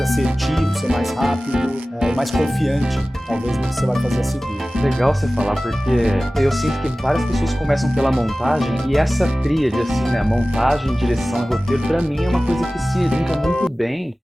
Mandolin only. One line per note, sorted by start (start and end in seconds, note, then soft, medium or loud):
0.00 0.23 G5 loud
0.43 0.56 E5 medium
0.57 0.74 E5 medium
0.75 0.89 D5 medium
0.93 1.08 C5 medium
1.08 1.22 E5 medium
1.24 1.68 F5 medium
2.34 2.96 G5 loud
2.96 3.01 E5 medium
3.15 3.64 C5 medium
3.63 3.76 E5 medium
3.77 3.82 E5 loud
3.95 4.40 D5 medium
4.42 4.58 C5 medium
4.60 4.93 C5 medium
4.92 5.52 G5 medium
5.56 5.73 E5 medium
5.72 6.22 D5 medium
6.21 6.26 F5 medium
6.36 6.51 F5 loud
6.51 6.97 E5 medium
6.98 7.14 D5 medium
7.15 7.49 D5 medium
7.47 8.12 G5 medium
8.13 8.30 E5 medium
8.29 8.59 C5 medium
8.61 8.76 D5 medium
8.79 8.84 E5 medium
8.94 8.99 E5 loud
9.10 9.56 D5 medium
9.57 9.62 C5 medium
9.74 10.04 C5 medium
10.05 10.66 G5 medium
10.71 10.86 E5 medium
10.88 11.37 D5 medium
11.35 11.51 F5 medium
11.52 11.57 E5 medium
11.68 12.12 D5 medium
12.17 12.33 A4 medium
12.34 12.63 B4 medium
12.63 13.24 E5 medium
13.27 13.43 C5 medium
13.44 13.67 G4 medium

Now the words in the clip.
assertivo, ser mais rápido é, e mais confiante, talvez, no que você vai fazer a seguir. Legal você falar, porque eu sinto que várias pessoas começam pela montagem e essa tríade, assim, né? Montagem, direção e roteiro, para mim é uma coisa que se linka muito bem.